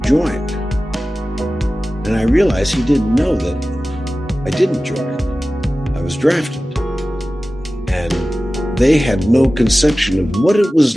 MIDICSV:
0, 0, Header, 1, 6, 480
1, 0, Start_track
1, 0, Tempo, 895522
1, 21, Time_signature, 4, 2, 24, 8
1, 5754, End_track
2, 0, Start_track
2, 0, Title_t, "Synth bell"
2, 0, Program_c, 0, 98
2, 0, Note_on_c, 0, 80, 74
2, 777, Note_off_c, 0, 80, 0
2, 3621, Note_on_c, 0, 85, 59
2, 4858, Note_off_c, 0, 85, 0
2, 5542, Note_on_c, 0, 85, 74
2, 5689, Note_on_c, 0, 89, 51
2, 5754, Note_off_c, 0, 85, 0
2, 5754, Note_off_c, 0, 89, 0
2, 5754, End_track
3, 0, Start_track
3, 0, Title_t, "Grand piano"
3, 0, Program_c, 1, 0
3, 0, Control_c, 1, 64, 127
3, 20, Note_on_c, 1, 56, 88
3, 24, Note_on_c, 1, 63, 78
3, 27, Note_on_c, 1, 66, 81
3, 30, Note_on_c, 1, 68, 96
3, 404, Note_off_c, 1, 56, 0
3, 405, Note_off_c, 1, 63, 0
3, 407, Note_off_c, 1, 66, 0
3, 408, Note_off_c, 1, 68, 0
3, 500, Note_on_c, 1, 56, 98
3, 504, Note_on_c, 1, 63, 88
3, 507, Note_on_c, 1, 66, 88
3, 510, Note_on_c, 1, 71, 109
3, 692, Note_off_c, 1, 56, 0
3, 694, Note_off_c, 1, 63, 0
3, 695, Note_off_c, 1, 66, 0
3, 697, Note_off_c, 1, 71, 0
3, 740, Note_on_c, 1, 56, 88
3, 744, Note_on_c, 1, 63, 79
3, 747, Note_on_c, 1, 66, 83
3, 750, Note_on_c, 1, 71, 94
3, 1506, Note_off_c, 1, 56, 0
3, 1508, Note_off_c, 1, 63, 0
3, 1510, Note_off_c, 1, 66, 0
3, 1511, Note_off_c, 1, 71, 0
3, 1701, Note_on_c, 1, 49, 99
3, 1704, Note_on_c, 1, 59, 90
3, 1707, Note_on_c, 1, 66, 84
3, 1709, Control_c, 1, 64, 0
3, 1711, Note_on_c, 1, 75, 106
3, 1788, Control_c, 1, 64, 127
3, 2277, Note_off_c, 1, 49, 0
3, 2279, Note_off_c, 1, 59, 0
3, 2280, Note_off_c, 1, 66, 0
3, 2282, Note_off_c, 1, 75, 0
3, 2422, Note_on_c, 1, 49, 95
3, 2425, Note_on_c, 1, 59, 88
3, 2428, Note_on_c, 1, 66, 88
3, 2431, Note_on_c, 1, 75, 97
3, 2613, Note_off_c, 1, 49, 0
3, 2615, Note_off_c, 1, 59, 0
3, 2616, Note_off_c, 1, 66, 0
3, 2618, Note_off_c, 1, 75, 0
3, 2661, Note_on_c, 1, 49, 89
3, 2665, Note_on_c, 1, 59, 84
3, 2668, Note_on_c, 1, 66, 84
3, 2671, Note_on_c, 1, 75, 93
3, 3427, Note_off_c, 1, 49, 0
3, 3429, Note_off_c, 1, 59, 0
3, 3431, Note_off_c, 1, 66, 0
3, 3432, Note_off_c, 1, 75, 0
3, 3620, Note_on_c, 1, 54, 90
3, 3624, Note_on_c, 1, 65, 85
3, 3627, Control_c, 1, 64, 0
3, 3627, Note_on_c, 1, 68, 84
3, 3631, Note_on_c, 1, 70, 105
3, 3720, Control_c, 1, 64, 127
3, 4197, Note_off_c, 1, 54, 0
3, 4198, Note_off_c, 1, 65, 0
3, 4200, Note_off_c, 1, 68, 0
3, 4202, Note_off_c, 1, 70, 0
3, 4342, Note_on_c, 1, 54, 93
3, 4345, Note_on_c, 1, 65, 80
3, 4348, Note_on_c, 1, 68, 84
3, 4352, Note_on_c, 1, 70, 99
3, 4533, Note_off_c, 1, 54, 0
3, 4534, Note_off_c, 1, 65, 0
3, 4536, Note_off_c, 1, 68, 0
3, 4538, Note_off_c, 1, 70, 0
3, 4582, Note_on_c, 1, 54, 86
3, 4585, Note_on_c, 1, 65, 76
3, 4588, Note_on_c, 1, 68, 78
3, 4592, Note_on_c, 1, 70, 95
3, 5347, Note_off_c, 1, 54, 0
3, 5349, Note_off_c, 1, 65, 0
3, 5351, Note_off_c, 1, 68, 0
3, 5352, Note_off_c, 1, 70, 0
3, 5754, End_track
4, 0, Start_track
4, 0, Title_t, "Ambient pad"
4, 0, Program_c, 2, 92
4, 0, Note_on_c, 2, 51, 84
4, 0, Note_on_c, 2, 56, 78
4, 0, Note_on_c, 2, 59, 77
4, 0, Note_on_c, 2, 66, 93
4, 1679, Note_off_c, 2, 56, 0
4, 1680, Note_off_c, 2, 66, 0
4, 1702, Note_on_c, 2, 61, 76
4, 1703, Note_on_c, 2, 66, 93
4, 3599, Note_off_c, 2, 59, 0
4, 3600, Note_off_c, 2, 51, 0
4, 3602, Note_off_c, 2, 61, 0
4, 3603, Note_off_c, 2, 66, 0
4, 3621, Note_on_c, 2, 54, 94
4, 3621, Note_on_c, 2, 58, 77
4, 3621, Note_on_c, 2, 65, 83
4, 3622, Note_on_c, 2, 56, 73
4, 5754, Note_off_c, 2, 54, 0
4, 5754, Note_off_c, 2, 56, 0
4, 5754, Note_off_c, 2, 58, 0
4, 5754, Note_off_c, 2, 65, 0
4, 5754, End_track
5, 0, Start_track
5, 0, Title_t, "808-style bass"
5, 0, Program_c, 3, 38
5, 23, Note_on_c, 3, 32, 112
5, 368, Note_off_c, 3, 32, 0
5, 383, Note_on_c, 3, 32, 107
5, 744, Note_on_c, 3, 39, 108
5, 752, Note_off_c, 3, 32, 0
5, 856, Note_off_c, 3, 39, 0
5, 863, Note_on_c, 3, 32, 96
5, 1208, Note_off_c, 3, 32, 0
5, 1224, Note_on_c, 3, 32, 109
5, 1683, Note_off_c, 3, 32, 0
5, 1703, Note_on_c, 3, 37, 109
5, 2281, Note_off_c, 3, 37, 0
5, 2303, Note_on_c, 3, 49, 107
5, 2763, Note_off_c, 3, 49, 0
5, 2784, Note_on_c, 3, 37, 104
5, 3013, Note_off_c, 3, 37, 0
5, 3024, Note_on_c, 3, 49, 98
5, 3601, Note_off_c, 3, 49, 0
5, 3623, Note_on_c, 3, 30, 105
5, 4201, Note_off_c, 3, 30, 0
5, 4223, Note_on_c, 3, 30, 102
5, 4683, Note_off_c, 3, 30, 0
5, 4704, Note_on_c, 3, 30, 105
5, 4944, Note_on_c, 3, 42, 101
5, 4952, Note_off_c, 3, 30, 0
5, 5056, Note_off_c, 3, 42, 0
5, 5063, Note_on_c, 3, 30, 109
5, 5523, Note_off_c, 3, 30, 0
5, 5754, End_track
6, 0, Start_track
6, 0, Title_t, "Drums"
6, 21, Note_on_c, 9, 42, 57
6, 22, Note_on_c, 9, 36, 109
6, 75, Note_off_c, 9, 36, 0
6, 75, Note_off_c, 9, 42, 0
6, 141, Note_on_c, 9, 42, 59
6, 195, Note_off_c, 9, 42, 0
6, 260, Note_on_c, 9, 42, 73
6, 314, Note_off_c, 9, 42, 0
6, 382, Note_on_c, 9, 36, 91
6, 382, Note_on_c, 9, 42, 49
6, 435, Note_off_c, 9, 36, 0
6, 436, Note_off_c, 9, 42, 0
6, 501, Note_on_c, 9, 42, 71
6, 506, Note_on_c, 9, 38, 112
6, 555, Note_off_c, 9, 42, 0
6, 559, Note_off_c, 9, 38, 0
6, 620, Note_on_c, 9, 42, 46
6, 673, Note_off_c, 9, 42, 0
6, 739, Note_on_c, 9, 42, 77
6, 792, Note_off_c, 9, 42, 0
6, 862, Note_on_c, 9, 36, 104
6, 865, Note_on_c, 9, 42, 57
6, 916, Note_off_c, 9, 36, 0
6, 918, Note_off_c, 9, 42, 0
6, 984, Note_on_c, 9, 42, 71
6, 1038, Note_off_c, 9, 42, 0
6, 1099, Note_on_c, 9, 42, 52
6, 1152, Note_off_c, 9, 42, 0
6, 1223, Note_on_c, 9, 36, 90
6, 1276, Note_off_c, 9, 36, 0
6, 1341, Note_on_c, 9, 36, 102
6, 1395, Note_off_c, 9, 36, 0
6, 1458, Note_on_c, 9, 42, 70
6, 1464, Note_on_c, 9, 38, 121
6, 1512, Note_off_c, 9, 42, 0
6, 1518, Note_off_c, 9, 38, 0
6, 1581, Note_on_c, 9, 42, 51
6, 1635, Note_off_c, 9, 42, 0
6, 1701, Note_on_c, 9, 46, 69
6, 1702, Note_on_c, 9, 36, 102
6, 1702, Note_on_c, 9, 42, 56
6, 1755, Note_off_c, 9, 36, 0
6, 1755, Note_off_c, 9, 42, 0
6, 1755, Note_off_c, 9, 46, 0
6, 1822, Note_on_c, 9, 42, 57
6, 1875, Note_off_c, 9, 42, 0
6, 1942, Note_on_c, 9, 42, 63
6, 1995, Note_off_c, 9, 42, 0
6, 2062, Note_on_c, 9, 42, 53
6, 2115, Note_off_c, 9, 42, 0
6, 2181, Note_on_c, 9, 42, 75
6, 2235, Note_off_c, 9, 42, 0
6, 2302, Note_on_c, 9, 36, 91
6, 2303, Note_on_c, 9, 42, 49
6, 2355, Note_off_c, 9, 36, 0
6, 2357, Note_off_c, 9, 42, 0
6, 2422, Note_on_c, 9, 42, 75
6, 2426, Note_on_c, 9, 38, 115
6, 2475, Note_off_c, 9, 42, 0
6, 2480, Note_off_c, 9, 38, 0
6, 2541, Note_on_c, 9, 42, 44
6, 2594, Note_off_c, 9, 42, 0
6, 2659, Note_on_c, 9, 42, 77
6, 2713, Note_off_c, 9, 42, 0
6, 2783, Note_on_c, 9, 36, 103
6, 2785, Note_on_c, 9, 42, 58
6, 2836, Note_off_c, 9, 36, 0
6, 2839, Note_off_c, 9, 42, 0
6, 2904, Note_on_c, 9, 42, 75
6, 2958, Note_off_c, 9, 42, 0
6, 3019, Note_on_c, 9, 42, 50
6, 3023, Note_on_c, 9, 36, 110
6, 3073, Note_off_c, 9, 42, 0
6, 3076, Note_off_c, 9, 36, 0
6, 3143, Note_on_c, 9, 36, 91
6, 3197, Note_off_c, 9, 36, 0
6, 3379, Note_on_c, 9, 42, 73
6, 3385, Note_on_c, 9, 38, 113
6, 3433, Note_off_c, 9, 42, 0
6, 3439, Note_off_c, 9, 38, 0
6, 3502, Note_on_c, 9, 42, 49
6, 3556, Note_off_c, 9, 42, 0
6, 3622, Note_on_c, 9, 36, 101
6, 3623, Note_on_c, 9, 42, 55
6, 3676, Note_off_c, 9, 36, 0
6, 3676, Note_off_c, 9, 42, 0
6, 3742, Note_on_c, 9, 42, 57
6, 3796, Note_off_c, 9, 42, 0
6, 3863, Note_on_c, 9, 42, 60
6, 3916, Note_off_c, 9, 42, 0
6, 3982, Note_on_c, 9, 42, 55
6, 4036, Note_off_c, 9, 42, 0
6, 4101, Note_on_c, 9, 42, 77
6, 4155, Note_off_c, 9, 42, 0
6, 4222, Note_on_c, 9, 36, 98
6, 4224, Note_on_c, 9, 42, 48
6, 4276, Note_off_c, 9, 36, 0
6, 4277, Note_off_c, 9, 42, 0
6, 4342, Note_on_c, 9, 42, 72
6, 4347, Note_on_c, 9, 38, 118
6, 4396, Note_off_c, 9, 42, 0
6, 4400, Note_off_c, 9, 38, 0
6, 4460, Note_on_c, 9, 42, 44
6, 4514, Note_off_c, 9, 42, 0
6, 4579, Note_on_c, 9, 42, 76
6, 4633, Note_off_c, 9, 42, 0
6, 4703, Note_on_c, 9, 36, 107
6, 4705, Note_on_c, 9, 42, 56
6, 4756, Note_off_c, 9, 36, 0
6, 4758, Note_off_c, 9, 42, 0
6, 4824, Note_on_c, 9, 42, 72
6, 4877, Note_off_c, 9, 42, 0
6, 4939, Note_on_c, 9, 42, 51
6, 4993, Note_off_c, 9, 42, 0
6, 5063, Note_on_c, 9, 36, 90
6, 5116, Note_off_c, 9, 36, 0
6, 5181, Note_on_c, 9, 36, 102
6, 5235, Note_off_c, 9, 36, 0
6, 5298, Note_on_c, 9, 42, 71
6, 5304, Note_on_c, 9, 38, 121
6, 5352, Note_off_c, 9, 42, 0
6, 5358, Note_off_c, 9, 38, 0
6, 5422, Note_on_c, 9, 42, 47
6, 5476, Note_off_c, 9, 42, 0
6, 5542, Note_on_c, 9, 42, 52
6, 5542, Note_on_c, 9, 46, 68
6, 5596, Note_off_c, 9, 42, 0
6, 5596, Note_off_c, 9, 46, 0
6, 5622, Note_on_c, 9, 42, 53
6, 5676, Note_off_c, 9, 42, 0
6, 5702, Note_on_c, 9, 42, 57
6, 5754, Note_off_c, 9, 42, 0
6, 5754, End_track
0, 0, End_of_file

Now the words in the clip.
join?" And I realized he didn't know that I didn't join. I was drafted. And they had no conception of what it was